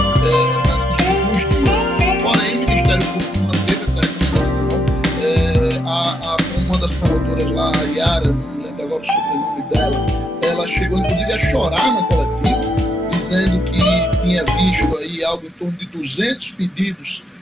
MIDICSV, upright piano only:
0, 0, Header, 1, 2, 480
1, 0, Start_track
1, 0, Tempo, 674157
1, 1180, Time_signature, 4, 2, 24, 8
1, 10630, End_track
2, 0, Start_track
2, 0, Title_t, "Upright piano"
2, 0, Program_c, 0, 0
2, 0, Control_c, 0, 64, 127
2, 0, Note_on_c, 0, 53, 69
2, 0, Note_on_c, 0, 58, 73
2, 0, Note_on_c, 0, 60, 66
2, 0, Note_on_c, 0, 62, 59
2, 0, Note_on_c, 0, 67, 81
2, 1141, Note_off_c, 0, 53, 0
2, 1147, Note_off_c, 0, 58, 0
2, 1154, Note_off_c, 0, 60, 0
2, 1160, Note_on_c, 0, 53, 69
2, 1161, Note_off_c, 0, 62, 0
2, 1168, Note_off_c, 0, 67, 0
2, 1174, Note_on_c, 0, 58, 68
2, 1189, Note_on_c, 0, 60, 61
2, 1202, Note_on_c, 0, 62, 60
2, 1216, Note_on_c, 0, 67, 72
2, 3061, Note_off_c, 0, 53, 0
2, 3068, Note_off_c, 0, 58, 0
2, 3076, Note_off_c, 0, 60, 0
2, 3079, Note_on_c, 0, 53, 76
2, 3083, Note_off_c, 0, 62, 0
2, 3090, Note_off_c, 0, 67, 0
2, 3093, Note_on_c, 0, 58, 73
2, 3107, Note_on_c, 0, 60, 72
2, 3110, Control_c, 0, 64, 0
2, 3120, Note_on_c, 0, 62, 69
2, 3136, Note_on_c, 0, 67, 85
2, 3228, Control_c, 0, 64, 127
2, 4981, Note_off_c, 0, 53, 0
2, 4988, Note_off_c, 0, 58, 0
2, 4995, Note_off_c, 0, 60, 0
2, 4997, Note_on_c, 0, 53, 70
2, 5002, Note_off_c, 0, 62, 0
2, 5009, Note_off_c, 0, 67, 0
2, 5012, Note_on_c, 0, 58, 64
2, 5025, Note_on_c, 0, 60, 69
2, 5039, Note_on_c, 0, 62, 70
2, 5054, Note_on_c, 0, 64, 85
2, 6900, Note_off_c, 0, 53, 0
2, 6907, Note_off_c, 0, 58, 0
2, 6914, Note_off_c, 0, 60, 0
2, 6920, Note_on_c, 0, 52, 55
2, 6921, Note_off_c, 0, 62, 0
2, 6928, Note_off_c, 0, 64, 0
2, 6934, Note_on_c, 0, 57, 51
2, 6948, Note_on_c, 0, 59, 46
2, 6949, Control_c, 0, 64, 0
2, 6962, Note_on_c, 0, 62, 45
2, 6976, Note_on_c, 0, 67, 62
2, 7081, Control_c, 0, 64, 127
2, 8821, Note_off_c, 0, 52, 0
2, 8828, Note_off_c, 0, 57, 0
2, 8835, Note_off_c, 0, 59, 0
2, 8838, Note_on_c, 0, 52, 54
2, 8842, Note_off_c, 0, 62, 0
2, 8849, Note_off_c, 0, 67, 0
2, 8852, Note_on_c, 0, 57, 50
2, 8866, Note_on_c, 0, 59, 49
2, 8880, Note_on_c, 0, 62, 52
2, 8894, Note_on_c, 0, 64, 61
2, 10501, Note_off_c, 0, 52, 0
2, 10507, Note_off_c, 0, 57, 0
2, 10514, Note_off_c, 0, 59, 0
2, 10519, Note_on_c, 0, 52, 43
2, 10522, Note_off_c, 0, 62, 0
2, 10528, Note_off_c, 0, 64, 0
2, 10532, Note_on_c, 0, 57, 47
2, 10548, Note_on_c, 0, 59, 46
2, 10549, Control_c, 0, 64, 0
2, 10561, Note_on_c, 0, 61, 47
2, 10575, Note_on_c, 0, 66, 55
2, 10630, Note_off_c, 0, 52, 0
2, 10630, Note_off_c, 0, 57, 0
2, 10630, Note_off_c, 0, 59, 0
2, 10630, Note_off_c, 0, 61, 0
2, 10630, Note_off_c, 0, 66, 0
2, 10630, End_track
0, 0, End_of_file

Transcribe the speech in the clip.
é, nas, nos últimos dias. Porém, o Ministério Público manteve essa recomendação. É, a, a, uma das promotoras lá, a Yara, não me lembro agora o sobrenome dela, ela chegou inclusive a chorar na coletiva, dizendo que tinha visto aí algo em torno de 200 pedidos